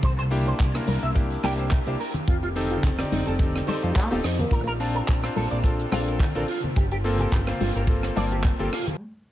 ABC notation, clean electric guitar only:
X:1
M:4/4
L:1/16
Q:"Swing 16ths" 1/4=107
K:Gm
V:1 name="Clean electric guitar"
c c z c z2 B =e z2 g c z c B z | F F z F z2 E A z2 c F z F E z | B B z B z2 A d z2 f B z B F z | G G z G z2 F B z2 d G z G F z |]